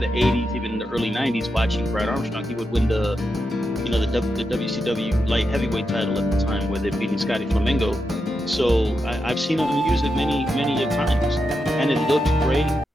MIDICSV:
0, 0, Header, 1, 7, 480
1, 0, Start_track
1, 0, Key_signature, -2, "major"
1, 0, Tempo, 594059
1, 782, Time_signature, 4, 2, 24, 8
1, 10375, End_track
2, 0, Start_track
2, 0, Title_t, "Flute"
2, 0, Program_c, 0, 73
2, 178, Note_on_c, 0, 82, 91
2, 257, Note_off_c, 0, 82, 0
2, 7747, Note_on_c, 0, 81, 97
2, 8231, Note_on_c, 0, 79, 80
2, 8243, Note_off_c, 0, 81, 0
2, 8481, Note_on_c, 0, 77, 87
2, 8493, Note_off_c, 0, 79, 0
2, 8716, Note_on_c, 0, 74, 81
2, 8728, Note_off_c, 0, 77, 0
2, 9189, Note_on_c, 0, 75, 79
2, 9201, Note_off_c, 0, 74, 0
2, 9663, Note_off_c, 0, 75, 0
2, 9668, Note_on_c, 0, 81, 103
2, 10113, Note_off_c, 0, 81, 0
2, 10151, Note_on_c, 0, 79, 83
2, 10370, Note_off_c, 0, 79, 0
2, 10375, End_track
3, 0, Start_track
3, 0, Title_t, "Nylon-string guitar"
3, 0, Program_c, 1, 24
3, 169, Note_on_c, 1, 55, 99
3, 173, Note_on_c, 1, 58, 92
3, 173, Note_on_c, 1, 62, 93
3, 252, Note_off_c, 1, 62, 0
3, 253, Note_off_c, 1, 55, 0
3, 253, Note_off_c, 1, 58, 0
3, 787, Note_on_c, 1, 46, 60
3, 787, Note_on_c, 1, 58, 44
3, 791, Note_on_c, 1, 62, 47
3, 795, Note_on_c, 1, 65, 53
3, 1105, Note_off_c, 1, 58, 0
3, 1107, Note_off_c, 1, 62, 0
3, 1109, Note_off_c, 1, 65, 0
3, 1132, Note_on_c, 1, 58, 50
3, 1137, Note_on_c, 1, 62, 49
3, 1139, Note_on_c, 1, 65, 53
3, 1240, Note_off_c, 1, 46, 0
3, 1268, Note_on_c, 1, 53, 66
3, 1338, Note_off_c, 1, 58, 0
3, 1340, Note_off_c, 1, 62, 0
3, 1341, Note_off_c, 1, 65, 0
3, 1398, Note_on_c, 1, 58, 46
3, 1402, Note_on_c, 1, 62, 43
3, 1406, Note_on_c, 1, 65, 51
3, 1591, Note_off_c, 1, 58, 0
3, 1593, Note_off_c, 1, 62, 0
3, 1594, Note_off_c, 1, 65, 0
3, 1612, Note_on_c, 1, 57, 55
3, 1617, Note_on_c, 1, 62, 54
3, 1619, Note_on_c, 1, 67, 56
3, 1720, Note_off_c, 1, 53, 0
3, 1742, Note_on_c, 1, 46, 52
3, 1818, Note_off_c, 1, 57, 0
3, 1819, Note_off_c, 1, 62, 0
3, 1821, Note_off_c, 1, 67, 0
3, 1870, Note_on_c, 1, 57, 43
3, 1872, Note_on_c, 1, 62, 40
3, 1874, Note_on_c, 1, 67, 50
3, 2187, Note_off_c, 1, 57, 0
3, 2187, Note_off_c, 1, 62, 0
3, 2188, Note_off_c, 1, 67, 0
3, 2197, Note_off_c, 1, 46, 0
3, 2227, Note_on_c, 1, 57, 49
3, 2231, Note_on_c, 1, 46, 54
3, 2231, Note_on_c, 1, 62, 43
3, 2237, Note_on_c, 1, 67, 49
3, 2449, Note_off_c, 1, 57, 0
3, 2450, Note_off_c, 1, 62, 0
3, 2453, Note_off_c, 1, 67, 0
3, 2569, Note_on_c, 1, 55, 50
3, 2573, Note_on_c, 1, 58, 46
3, 2577, Note_on_c, 1, 64, 54
3, 2682, Note_off_c, 1, 46, 0
3, 2708, Note_on_c, 1, 48, 60
3, 2825, Note_off_c, 1, 55, 0
3, 2827, Note_off_c, 1, 58, 0
3, 2829, Note_off_c, 1, 64, 0
3, 2835, Note_on_c, 1, 55, 55
3, 2838, Note_on_c, 1, 58, 52
3, 2839, Note_on_c, 1, 64, 60
3, 3029, Note_off_c, 1, 55, 0
3, 3030, Note_off_c, 1, 58, 0
3, 3031, Note_off_c, 1, 64, 0
3, 3049, Note_on_c, 1, 55, 51
3, 3054, Note_on_c, 1, 58, 59
3, 3055, Note_on_c, 1, 64, 56
3, 3160, Note_off_c, 1, 48, 0
3, 3182, Note_on_c, 1, 43, 67
3, 3376, Note_off_c, 1, 55, 0
3, 3378, Note_off_c, 1, 58, 0
3, 3379, Note_off_c, 1, 64, 0
3, 3410, Note_on_c, 1, 55, 51
3, 3414, Note_on_c, 1, 58, 51
3, 3420, Note_on_c, 1, 64, 52
3, 3556, Note_off_c, 1, 55, 0
3, 3559, Note_off_c, 1, 58, 0
3, 3560, Note_off_c, 1, 64, 0
3, 3637, Note_off_c, 1, 43, 0
3, 3659, Note_on_c, 1, 50, 56
3, 3664, Note_on_c, 1, 53, 43
3, 3664, Note_on_c, 1, 57, 50
3, 3668, Note_on_c, 1, 62, 45
3, 3982, Note_off_c, 1, 53, 0
3, 3984, Note_off_c, 1, 57, 0
3, 3986, Note_off_c, 1, 62, 0
3, 4007, Note_on_c, 1, 53, 46
3, 4009, Note_on_c, 1, 57, 47
3, 4015, Note_on_c, 1, 62, 50
3, 4116, Note_off_c, 1, 50, 0
3, 4141, Note_on_c, 1, 45, 56
3, 4216, Note_off_c, 1, 53, 0
3, 4216, Note_off_c, 1, 57, 0
3, 4219, Note_off_c, 1, 62, 0
3, 4273, Note_on_c, 1, 53, 49
3, 4274, Note_on_c, 1, 57, 52
3, 4278, Note_on_c, 1, 62, 52
3, 4468, Note_off_c, 1, 53, 0
3, 4468, Note_off_c, 1, 57, 0
3, 4471, Note_off_c, 1, 62, 0
3, 4482, Note_on_c, 1, 50, 57
3, 4488, Note_on_c, 1, 55, 49
3, 4493, Note_on_c, 1, 58, 48
3, 4494, Note_on_c, 1, 62, 54
3, 4597, Note_off_c, 1, 45, 0
3, 4620, Note_on_c, 1, 43, 57
3, 4693, Note_off_c, 1, 50, 0
3, 4696, Note_off_c, 1, 55, 0
3, 4698, Note_off_c, 1, 58, 0
3, 4699, Note_off_c, 1, 62, 0
3, 4753, Note_on_c, 1, 50, 51
3, 4756, Note_on_c, 1, 55, 58
3, 4760, Note_on_c, 1, 58, 53
3, 4761, Note_on_c, 1, 62, 68
3, 5076, Note_off_c, 1, 43, 0
3, 5101, Note_on_c, 1, 43, 67
3, 5189, Note_off_c, 1, 50, 0
3, 5189, Note_off_c, 1, 55, 0
3, 5192, Note_off_c, 1, 62, 0
3, 5193, Note_off_c, 1, 58, 0
3, 5230, Note_on_c, 1, 50, 47
3, 5234, Note_on_c, 1, 55, 43
3, 5238, Note_on_c, 1, 58, 50
3, 5239, Note_on_c, 1, 62, 50
3, 5548, Note_off_c, 1, 50, 0
3, 5550, Note_off_c, 1, 55, 0
3, 5551, Note_off_c, 1, 58, 0
3, 5552, Note_off_c, 1, 62, 0
3, 5557, Note_off_c, 1, 43, 0
3, 5585, Note_on_c, 1, 48, 59
3, 5587, Note_on_c, 1, 55, 46
3, 5590, Note_on_c, 1, 58, 47
3, 5594, Note_on_c, 1, 64, 47
3, 5786, Note_off_c, 1, 55, 0
3, 5788, Note_off_c, 1, 58, 0
3, 5788, Note_off_c, 1, 64, 0
3, 5811, Note_on_c, 1, 55, 43
3, 5814, Note_on_c, 1, 58, 48
3, 5818, Note_on_c, 1, 64, 55
3, 6040, Note_off_c, 1, 48, 0
3, 6058, Note_on_c, 1, 43, 56
3, 6138, Note_off_c, 1, 55, 0
3, 6139, Note_off_c, 1, 58, 0
3, 6142, Note_off_c, 1, 64, 0
3, 6193, Note_on_c, 1, 55, 49
3, 6198, Note_on_c, 1, 58, 54
3, 6198, Note_on_c, 1, 64, 56
3, 6269, Note_off_c, 1, 55, 0
3, 6271, Note_off_c, 1, 58, 0
3, 6272, Note_off_c, 1, 64, 0
3, 6299, Note_on_c, 1, 55, 49
3, 6302, Note_on_c, 1, 58, 42
3, 6307, Note_on_c, 1, 64, 49
3, 6456, Note_off_c, 1, 55, 0
3, 6456, Note_off_c, 1, 58, 0
3, 6459, Note_off_c, 1, 64, 0
3, 6516, Note_off_c, 1, 43, 0
3, 6536, Note_on_c, 1, 53, 57
3, 6541, Note_on_c, 1, 57, 52
3, 6543, Note_on_c, 1, 60, 44
3, 6547, Note_on_c, 1, 65, 53
3, 6613, Note_off_c, 1, 57, 0
3, 6615, Note_off_c, 1, 60, 0
3, 6616, Note_off_c, 1, 65, 0
3, 6673, Note_on_c, 1, 57, 53
3, 6678, Note_on_c, 1, 60, 58
3, 6681, Note_on_c, 1, 65, 58
3, 6996, Note_off_c, 1, 53, 0
3, 7028, Note_on_c, 1, 48, 67
3, 7110, Note_off_c, 1, 57, 0
3, 7111, Note_off_c, 1, 60, 0
3, 7113, Note_off_c, 1, 65, 0
3, 7153, Note_on_c, 1, 57, 41
3, 7159, Note_on_c, 1, 60, 53
3, 7160, Note_on_c, 1, 65, 47
3, 7470, Note_off_c, 1, 57, 0
3, 7471, Note_off_c, 1, 60, 0
3, 7473, Note_off_c, 1, 65, 0
3, 7482, Note_off_c, 1, 48, 0
3, 7503, Note_on_c, 1, 53, 57
3, 7507, Note_on_c, 1, 57, 42
3, 7509, Note_on_c, 1, 60, 44
3, 7509, Note_on_c, 1, 65, 50
3, 7706, Note_off_c, 1, 57, 0
3, 7706, Note_off_c, 1, 60, 0
3, 7707, Note_off_c, 1, 65, 0
3, 7739, Note_on_c, 1, 57, 48
3, 7743, Note_on_c, 1, 60, 46
3, 7745, Note_on_c, 1, 65, 53
3, 7882, Note_off_c, 1, 57, 0
3, 7884, Note_off_c, 1, 60, 0
3, 7884, Note_off_c, 1, 65, 0
3, 7959, Note_off_c, 1, 53, 0
3, 7978, Note_on_c, 1, 48, 53
3, 7984, Note_on_c, 1, 60, 50
3, 7986, Note_on_c, 1, 57, 42
3, 7987, Note_on_c, 1, 65, 46
3, 8054, Note_off_c, 1, 57, 0
3, 8056, Note_off_c, 1, 60, 0
3, 8056, Note_off_c, 1, 65, 0
3, 8107, Note_on_c, 1, 57, 51
3, 8111, Note_on_c, 1, 60, 52
3, 8115, Note_on_c, 1, 65, 60
3, 8186, Note_off_c, 1, 57, 0
3, 8188, Note_off_c, 1, 60, 0
3, 8190, Note_off_c, 1, 65, 0
3, 8203, Note_on_c, 1, 57, 51
3, 8207, Note_on_c, 1, 60, 48
3, 8210, Note_on_c, 1, 65, 51
3, 8368, Note_off_c, 1, 57, 0
3, 8370, Note_off_c, 1, 60, 0
3, 8370, Note_off_c, 1, 65, 0
3, 8437, Note_off_c, 1, 48, 0
3, 8453, Note_on_c, 1, 46, 52
3, 8457, Note_on_c, 1, 57, 54
3, 8459, Note_on_c, 1, 62, 48
3, 8463, Note_on_c, 1, 65, 53
3, 8660, Note_off_c, 1, 57, 0
3, 8663, Note_off_c, 1, 62, 0
3, 8664, Note_off_c, 1, 65, 0
3, 8683, Note_on_c, 1, 57, 59
3, 8686, Note_on_c, 1, 62, 53
3, 8692, Note_on_c, 1, 65, 56
3, 8914, Note_off_c, 1, 46, 0
3, 8918, Note_off_c, 1, 57, 0
3, 8920, Note_off_c, 1, 62, 0
3, 8921, Note_off_c, 1, 65, 0
3, 8933, Note_on_c, 1, 41, 61
3, 9055, Note_on_c, 1, 57, 48
3, 9062, Note_on_c, 1, 62, 49
3, 9062, Note_on_c, 1, 65, 58
3, 9380, Note_off_c, 1, 57, 0
3, 9383, Note_off_c, 1, 65, 0
3, 9384, Note_off_c, 1, 62, 0
3, 9394, Note_off_c, 1, 41, 0
3, 9419, Note_on_c, 1, 51, 48
3, 9422, Note_on_c, 1, 58, 43
3, 9423, Note_on_c, 1, 62, 51
3, 9424, Note_on_c, 1, 67, 55
3, 9562, Note_off_c, 1, 62, 0
3, 9563, Note_off_c, 1, 58, 0
3, 9564, Note_off_c, 1, 67, 0
3, 9655, Note_on_c, 1, 58, 55
3, 9657, Note_on_c, 1, 62, 52
3, 9661, Note_on_c, 1, 67, 53
3, 9877, Note_off_c, 1, 51, 0
3, 9884, Note_off_c, 1, 58, 0
3, 9884, Note_off_c, 1, 62, 0
3, 9885, Note_off_c, 1, 67, 0
3, 9889, Note_on_c, 1, 46, 52
3, 10018, Note_on_c, 1, 58, 59
3, 10024, Note_on_c, 1, 62, 59
3, 10025, Note_on_c, 1, 67, 61
3, 10342, Note_off_c, 1, 58, 0
3, 10344, Note_off_c, 1, 67, 0
3, 10345, Note_off_c, 1, 62, 0
3, 10351, Note_off_c, 1, 46, 0
3, 10375, End_track
4, 0, Start_track
4, 0, Title_t, "Nylon-string guitar"
4, 0, Program_c, 2, 24
4, 171, Note_on_c, 2, 46, 86
4, 266, Note_off_c, 2, 46, 0
4, 8463, Note_on_c, 2, 46, 84
4, 8769, Note_off_c, 2, 46, 0
4, 8808, Note_on_c, 2, 53, 73
4, 8916, Note_off_c, 2, 53, 0
4, 8944, Note_on_c, 2, 46, 81
4, 9249, Note_off_c, 2, 46, 0
4, 9282, Note_on_c, 2, 50, 72
4, 9393, Note_off_c, 2, 50, 0
4, 9418, Note_on_c, 2, 51, 85
4, 9726, Note_off_c, 2, 51, 0
4, 9765, Note_on_c, 2, 51, 74
4, 9875, Note_off_c, 2, 51, 0
4, 9902, Note_on_c, 2, 51, 91
4, 10310, Note_off_c, 2, 51, 0
4, 10375, End_track
5, 0, Start_track
5, 0, Title_t, "Pandeiro"
5, 786, Note_on_c, 9, 54, 72
5, 867, Note_off_c, 9, 54, 0
5, 914, Note_on_c, 9, 54, 28
5, 994, Note_off_c, 9, 54, 0
5, 1017, Note_on_c, 9, 54, 40
5, 1097, Note_off_c, 9, 54, 0
5, 1138, Note_on_c, 9, 54, 53
5, 1219, Note_off_c, 9, 54, 0
5, 1263, Note_on_c, 9, 54, 69
5, 1344, Note_off_c, 9, 54, 0
5, 1386, Note_on_c, 9, 54, 24
5, 1467, Note_off_c, 9, 54, 0
5, 1500, Note_on_c, 9, 54, 46
5, 1581, Note_off_c, 9, 54, 0
5, 1612, Note_on_c, 9, 54, 50
5, 1693, Note_off_c, 9, 54, 0
5, 1747, Note_on_c, 9, 54, 60
5, 1828, Note_off_c, 9, 54, 0
5, 1873, Note_on_c, 9, 54, 25
5, 1953, Note_off_c, 9, 54, 0
5, 1972, Note_on_c, 9, 54, 47
5, 2052, Note_off_c, 9, 54, 0
5, 2089, Note_on_c, 9, 54, 54
5, 2170, Note_off_c, 9, 54, 0
5, 2223, Note_on_c, 9, 54, 70
5, 2304, Note_off_c, 9, 54, 0
5, 2350, Note_on_c, 9, 54, 26
5, 2431, Note_off_c, 9, 54, 0
5, 2456, Note_on_c, 9, 54, 49
5, 2537, Note_off_c, 9, 54, 0
5, 2566, Note_on_c, 9, 54, 55
5, 2647, Note_off_c, 9, 54, 0
5, 2703, Note_on_c, 9, 54, 66
5, 2783, Note_off_c, 9, 54, 0
5, 2826, Note_on_c, 9, 54, 25
5, 2906, Note_off_c, 9, 54, 0
5, 2931, Note_on_c, 9, 54, 45
5, 3012, Note_off_c, 9, 54, 0
5, 3036, Note_on_c, 9, 54, 62
5, 3117, Note_off_c, 9, 54, 0
5, 3172, Note_on_c, 9, 54, 71
5, 3253, Note_off_c, 9, 54, 0
5, 3303, Note_on_c, 9, 54, 25
5, 3384, Note_off_c, 9, 54, 0
5, 3410, Note_on_c, 9, 54, 49
5, 3491, Note_off_c, 9, 54, 0
5, 3518, Note_on_c, 9, 54, 54
5, 3599, Note_off_c, 9, 54, 0
5, 3658, Note_on_c, 9, 54, 64
5, 3739, Note_off_c, 9, 54, 0
5, 3780, Note_on_c, 9, 54, 26
5, 3861, Note_off_c, 9, 54, 0
5, 3886, Note_on_c, 9, 54, 49
5, 3967, Note_off_c, 9, 54, 0
5, 4002, Note_on_c, 9, 54, 53
5, 4082, Note_off_c, 9, 54, 0
5, 4134, Note_on_c, 9, 54, 66
5, 4214, Note_off_c, 9, 54, 0
5, 4268, Note_on_c, 9, 54, 27
5, 4348, Note_off_c, 9, 54, 0
5, 4369, Note_on_c, 9, 54, 49
5, 4449, Note_off_c, 9, 54, 0
5, 4482, Note_on_c, 9, 54, 55
5, 4563, Note_off_c, 9, 54, 0
5, 4619, Note_on_c, 9, 54, 68
5, 4700, Note_off_c, 9, 54, 0
5, 4752, Note_on_c, 9, 54, 27
5, 4832, Note_off_c, 9, 54, 0
5, 4856, Note_on_c, 9, 54, 42
5, 4937, Note_off_c, 9, 54, 0
5, 4974, Note_on_c, 9, 54, 57
5, 5055, Note_off_c, 9, 54, 0
5, 5105, Note_on_c, 9, 54, 70
5, 5186, Note_off_c, 9, 54, 0
5, 5235, Note_on_c, 9, 54, 26
5, 5315, Note_off_c, 9, 54, 0
5, 5340, Note_on_c, 9, 54, 48
5, 5420, Note_off_c, 9, 54, 0
5, 5456, Note_on_c, 9, 54, 60
5, 5537, Note_off_c, 9, 54, 0
5, 5594, Note_on_c, 9, 54, 73
5, 5675, Note_off_c, 9, 54, 0
5, 5720, Note_on_c, 9, 54, 26
5, 5801, Note_off_c, 9, 54, 0
5, 5819, Note_on_c, 9, 54, 49
5, 5900, Note_off_c, 9, 54, 0
5, 5936, Note_on_c, 9, 54, 52
5, 6017, Note_off_c, 9, 54, 0
5, 6067, Note_on_c, 9, 54, 65
5, 6148, Note_off_c, 9, 54, 0
5, 6192, Note_on_c, 9, 54, 27
5, 6273, Note_off_c, 9, 54, 0
5, 6295, Note_on_c, 9, 54, 48
5, 6376, Note_off_c, 9, 54, 0
5, 6406, Note_on_c, 9, 54, 58
5, 6487, Note_off_c, 9, 54, 0
5, 6541, Note_on_c, 9, 54, 76
5, 6622, Note_off_c, 9, 54, 0
5, 6671, Note_on_c, 9, 54, 25
5, 6752, Note_off_c, 9, 54, 0
5, 6780, Note_on_c, 9, 54, 39
5, 6861, Note_off_c, 9, 54, 0
5, 6891, Note_on_c, 9, 54, 61
5, 6972, Note_off_c, 9, 54, 0
5, 7023, Note_on_c, 9, 54, 68
5, 7104, Note_off_c, 9, 54, 0
5, 7150, Note_on_c, 9, 54, 28
5, 7230, Note_off_c, 9, 54, 0
5, 7256, Note_on_c, 9, 54, 48
5, 7337, Note_off_c, 9, 54, 0
5, 7372, Note_on_c, 9, 54, 59
5, 7453, Note_off_c, 9, 54, 0
5, 7506, Note_on_c, 9, 54, 63
5, 7587, Note_off_c, 9, 54, 0
5, 7637, Note_on_c, 9, 54, 28
5, 7718, Note_off_c, 9, 54, 0
5, 7737, Note_on_c, 9, 54, 48
5, 7818, Note_off_c, 9, 54, 0
5, 7853, Note_on_c, 9, 54, 53
5, 7934, Note_off_c, 9, 54, 0
5, 7988, Note_on_c, 9, 54, 68
5, 8069, Note_off_c, 9, 54, 0
5, 8115, Note_on_c, 9, 54, 30
5, 8196, Note_off_c, 9, 54, 0
5, 8223, Note_on_c, 9, 54, 47
5, 8304, Note_off_c, 9, 54, 0
5, 8333, Note_on_c, 9, 54, 64
5, 8413, Note_off_c, 9, 54, 0
5, 8476, Note_on_c, 9, 54, 78
5, 8556, Note_off_c, 9, 54, 0
5, 8598, Note_on_c, 9, 54, 29
5, 8679, Note_off_c, 9, 54, 0
5, 8702, Note_on_c, 9, 54, 51
5, 8782, Note_off_c, 9, 54, 0
5, 8815, Note_on_c, 9, 54, 68
5, 8896, Note_off_c, 9, 54, 0
5, 8947, Note_on_c, 9, 54, 75
5, 9028, Note_off_c, 9, 54, 0
5, 9079, Note_on_c, 9, 54, 29
5, 9160, Note_off_c, 9, 54, 0
5, 9185, Note_on_c, 9, 54, 54
5, 9266, Note_off_c, 9, 54, 0
5, 9301, Note_on_c, 9, 54, 68
5, 9382, Note_off_c, 9, 54, 0
5, 9434, Note_on_c, 9, 54, 73
5, 9515, Note_off_c, 9, 54, 0
5, 9556, Note_on_c, 9, 54, 31
5, 9637, Note_off_c, 9, 54, 0
5, 9664, Note_on_c, 9, 54, 54
5, 9745, Note_off_c, 9, 54, 0
5, 9773, Note_on_c, 9, 54, 59
5, 9853, Note_off_c, 9, 54, 0
5, 9903, Note_on_c, 9, 54, 72
5, 9984, Note_off_c, 9, 54, 0
5, 10035, Note_on_c, 9, 54, 32
5, 10116, Note_off_c, 9, 54, 0
5, 10136, Note_on_c, 9, 54, 54
5, 10217, Note_off_c, 9, 54, 0
5, 10248, Note_on_c, 9, 54, 62
5, 10329, Note_off_c, 9, 54, 0
5, 10375, End_track
6, 0, Start_track
6, 0, Title_t, "Tamborim"
6, 8598, Note_on_c, 9, 60, 66
6, 8679, Note_off_c, 9, 60, 0
6, 8702, Note_on_c, 9, 60, 61
6, 8782, Note_off_c, 9, 60, 0
6, 8947, Note_on_c, 9, 60, 77
6, 9028, Note_off_c, 9, 60, 0
6, 9079, Note_on_c, 9, 60, 77
6, 9160, Note_off_c, 9, 60, 0
6, 9301, Note_on_c, 9, 60, 76
6, 9382, Note_off_c, 9, 60, 0
6, 9434, Note_on_c, 9, 60, 80
6, 9515, Note_off_c, 9, 60, 0
6, 9664, Note_on_c, 9, 60, 71
6, 9745, Note_off_c, 9, 60, 0
6, 9773, Note_on_c, 9, 60, 75
6, 9853, Note_off_c, 9, 60, 0
6, 10035, Note_on_c, 9, 60, 82
6, 10116, Note_off_c, 9, 60, 0
6, 10136, Note_on_c, 9, 60, 76
6, 10217, Note_off_c, 9, 60, 0
6, 10375, End_track
7, 0, Start_track
7, 0, Title_t, "Drums"
7, 177, Note_on_c, 9, 87, 91
7, 258, Note_off_c, 9, 87, 0
7, 786, Note_on_c, 9, 87, 47
7, 867, Note_off_c, 9, 87, 0
7, 1138, Note_on_c, 9, 87, 29
7, 1219, Note_off_c, 9, 87, 0
7, 1263, Note_on_c, 9, 87, 78
7, 1344, Note_off_c, 9, 87, 0
7, 1612, Note_on_c, 9, 87, 26
7, 1693, Note_off_c, 9, 87, 0
7, 1747, Note_on_c, 9, 87, 47
7, 1828, Note_off_c, 9, 87, 0
7, 2223, Note_on_c, 9, 87, 86
7, 2304, Note_off_c, 9, 87, 0
7, 2350, Note_on_c, 9, 87, 27
7, 2431, Note_off_c, 9, 87, 0
7, 2566, Note_on_c, 9, 87, 28
7, 2647, Note_off_c, 9, 87, 0
7, 2703, Note_on_c, 9, 87, 50
7, 2783, Note_off_c, 9, 87, 0
7, 3036, Note_on_c, 9, 87, 30
7, 3117, Note_off_c, 9, 87, 0
7, 3172, Note_on_c, 9, 87, 75
7, 3253, Note_off_c, 9, 87, 0
7, 3518, Note_on_c, 9, 87, 26
7, 3599, Note_off_c, 9, 87, 0
7, 3658, Note_on_c, 9, 87, 52
7, 3739, Note_off_c, 9, 87, 0
7, 4134, Note_on_c, 9, 87, 84
7, 4214, Note_off_c, 9, 87, 0
7, 4268, Note_on_c, 9, 87, 28
7, 4348, Note_off_c, 9, 87, 0
7, 4369, Note_on_c, 9, 87, 27
7, 4449, Note_off_c, 9, 87, 0
7, 4482, Note_on_c, 9, 87, 29
7, 4563, Note_off_c, 9, 87, 0
7, 4619, Note_on_c, 9, 87, 52
7, 4700, Note_off_c, 9, 87, 0
7, 4974, Note_on_c, 9, 87, 27
7, 5055, Note_off_c, 9, 87, 0
7, 5105, Note_on_c, 9, 87, 81
7, 5186, Note_off_c, 9, 87, 0
7, 5456, Note_on_c, 9, 87, 25
7, 5537, Note_off_c, 9, 87, 0
7, 5594, Note_on_c, 9, 87, 44
7, 5675, Note_off_c, 9, 87, 0
7, 6067, Note_on_c, 9, 87, 85
7, 6148, Note_off_c, 9, 87, 0
7, 6192, Note_on_c, 9, 87, 26
7, 6273, Note_off_c, 9, 87, 0
7, 6406, Note_on_c, 9, 87, 29
7, 6487, Note_off_c, 9, 87, 0
7, 6541, Note_on_c, 9, 87, 46
7, 6622, Note_off_c, 9, 87, 0
7, 6891, Note_on_c, 9, 87, 31
7, 6972, Note_off_c, 9, 87, 0
7, 7023, Note_on_c, 9, 87, 86
7, 7104, Note_off_c, 9, 87, 0
7, 7372, Note_on_c, 9, 87, 28
7, 7453, Note_off_c, 9, 87, 0
7, 7506, Note_on_c, 9, 87, 46
7, 7587, Note_off_c, 9, 87, 0
7, 7988, Note_on_c, 9, 87, 80
7, 8069, Note_off_c, 9, 87, 0
7, 8115, Note_on_c, 9, 87, 28
7, 8196, Note_off_c, 9, 87, 0
7, 8333, Note_on_c, 9, 87, 31
7, 8413, Note_off_c, 9, 87, 0
7, 8476, Note_on_c, 9, 82, 74
7, 8476, Note_on_c, 9, 87, 57
7, 8556, Note_off_c, 9, 82, 0
7, 8556, Note_off_c, 9, 87, 0
7, 8598, Note_on_c, 9, 82, 32
7, 8679, Note_off_c, 9, 82, 0
7, 8815, Note_on_c, 9, 82, 76
7, 8815, Note_on_c, 9, 87, 33
7, 8896, Note_off_c, 9, 82, 0
7, 8896, Note_off_c, 9, 87, 0
7, 8947, Note_on_c, 9, 82, 76
7, 8947, Note_on_c, 9, 87, 88
7, 9028, Note_off_c, 9, 82, 0
7, 9028, Note_off_c, 9, 87, 0
7, 9079, Note_on_c, 9, 82, 31
7, 9160, Note_off_c, 9, 82, 0
7, 9301, Note_on_c, 9, 82, 71
7, 9301, Note_on_c, 9, 87, 30
7, 9382, Note_off_c, 9, 82, 0
7, 9382, Note_off_c, 9, 87, 0
7, 9434, Note_on_c, 9, 82, 78
7, 9434, Note_on_c, 9, 87, 52
7, 9515, Note_off_c, 9, 82, 0
7, 9515, Note_off_c, 9, 87, 0
7, 9556, Note_on_c, 9, 82, 29
7, 9637, Note_off_c, 9, 82, 0
7, 9773, Note_on_c, 9, 82, 71
7, 9853, Note_off_c, 9, 82, 0
7, 9903, Note_on_c, 9, 82, 72
7, 9903, Note_on_c, 9, 87, 87
7, 9984, Note_off_c, 9, 82, 0
7, 9984, Note_off_c, 9, 87, 0
7, 10035, Note_on_c, 9, 82, 30
7, 10035, Note_on_c, 9, 87, 30
7, 10116, Note_off_c, 9, 82, 0
7, 10116, Note_off_c, 9, 87, 0
7, 10136, Note_on_c, 9, 87, 29
7, 10217, Note_off_c, 9, 87, 0
7, 10248, Note_on_c, 9, 82, 82
7, 10248, Note_on_c, 9, 87, 34
7, 10329, Note_off_c, 9, 82, 0
7, 10329, Note_off_c, 9, 87, 0
7, 10375, End_track
0, 0, End_of_file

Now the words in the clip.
the 80s, even in the early 90s. Watching Brad Armstrong, he would win the, you know, the the WCW light heavyweight title at the time with it beating Scotty Mhm. Flamingo. So I, I've seen him use it many, many a times, and it looked great.